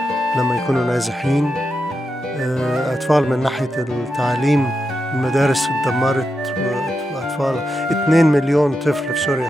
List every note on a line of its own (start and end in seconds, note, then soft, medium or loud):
0.00 0.54 A#3 medium
0.00 0.59 A5 loud
0.09 0.53 D4 medium
0.09 0.53 A4 medium
0.09 0.53 C5 medium
0.57 1.20 F3 medium
0.57 0.67 D4 medium
0.57 0.67 A4 medium
0.57 0.68 C5 medium
0.57 0.75 G5 medium
0.73 1.19 D4 medium
0.73 1.19 A4 medium
0.73 1.20 C5 medium
0.73 1.06 F5 medium
1.04 1.39 G5 medium
1.24 1.87 E3 medium
1.24 1.52 D4 medium
1.24 1.52 G4 medium
1.24 1.52 B4 medium
1.42 1.73 A5 medium
1.55 2.17 D4 medium
1.55 2.17 G4 medium
1.55 2.17 B4 medium
1.71 1.93 B5 medium
1.90 2.53 B2 medium
1.90 2.10 G5 medium
2.08 2.38 F#5 medium
2.22 2.44 D4 medium
2.22 2.45 G4 medium
2.22 2.45 B4 medium
2.38 2.44 D5 medium
2.56 3.20 D#3 medium
2.56 2.68 C#4 medium
2.56 2.68 G4 medium
2.56 2.68 C5 medium
2.56 2.78 D#5 medium
2.74 3.35 C#4 medium
2.74 3.35 G4 medium
2.74 2.91 F5 medium
2.90 3.29 C#5 medium
3.23 3.86 A#2 medium
3.41 3.85 C#4 medium
3.41 3.85 G4 medium
3.41 3.85 C5 medium
3.57 3.63 D#5 medium
3.72 3.79 D5 medium
3.89 4.53 D3 medium
3.89 4.09 A3 medium
3.89 4.10 C#4 medium
3.89 4.10 F#4 medium
4.10 4.40 A5 medium
4.22 4.84 A3 medium
4.22 4.84 C#4 medium
4.22 4.84 F#4 medium
4.39 4.91 G#5 medium
4.57 5.20 A2 medium
4.89 5.34 A3 medium
4.89 5.34 C#4 medium
4.89 5.34 F#4 medium
4.89 5.25 F#5 medium
5.23 5.86 D3 medium
5.23 5.55 G#5 medium
5.40 5.84 A3 medium
5.40 5.85 C#4 medium
5.40 5.85 F#4 medium
5.54 5.90 A5 loud
5.88 6.52 A2 medium
5.88 6.00 A3 medium
5.88 6.00 C#4 medium
5.88 6.01 F#4 medium
5.88 6.23 F#5 loud
6.07 6.51 A3 medium
6.07 6.51 C#4 medium
6.07 6.51 F#4 medium
6.21 6.35 E5 medium
6.36 6.74 D5 medium
6.55 7.19 G3 medium
6.55 6.84 D4 medium
6.55 6.84 F4 medium
6.55 6.84 B4 medium
6.73 6.89 A5 medium
6.87 7.31 D4 medium
6.87 7.31 F4 medium
6.87 7.31 B4 medium
6.87 7.23 G5 medium
7.22 7.85 D3 medium
7.22 7.38 F5 medium
7.40 7.56 D#5 medium
7.54 7.86 D4 medium
7.54 7.86 F4 medium
7.54 7.86 B4 medium
7.54 8.61 F5 loud
7.89 8.52 G3 medium
8.06 8.67 D4 medium
8.06 8.67 F4 medium
8.06 8.67 B4 medium
8.55 9.18 D3 medium
8.72 9.16 D4 medium
8.72 9.17 F4 medium
8.72 9.17 B4 medium
8.89 9.03 D#5 medium
9.04 9.35 D5 medium
9.21 9.48 C3 medium
9.21 9.48 A#3 medium
9.21 9.48 D#4 medium
9.21 9.48 G4 medium
9.39 9.48 A5 medium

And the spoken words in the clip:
لما يكونوا نازحين. آه، أطفال من ناحية التعليم المدارس اتدمرت وأطفال 2 مليون طفل في سوريا